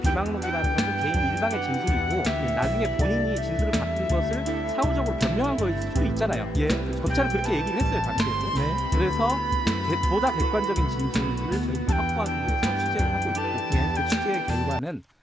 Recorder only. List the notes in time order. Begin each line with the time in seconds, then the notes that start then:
0.05 G5
0.43 G5
1.53 F#5
2.26 E5
3.01 D5
3.38 E5
7.09 G5
7.46 A5
8.20 C6
8.57 B5
11.89 G5 A5
12.26 G5
13.38 A5
13.97 G5
14.50 A5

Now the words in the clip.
비망록이라는 것은 개인 일방의 진술이고 예. 나중에 본인이 진술을 바꾼 것을 사후적으로 변명한 거일 수도 있잖아요. 예. 검찰은 그렇게 얘기를 했어요 당시에도. 네. 그래서 보다 객관적인 진술을 저희들이 확보하기 위해서 취재를 하고 있고 예. 그 취재의 결과는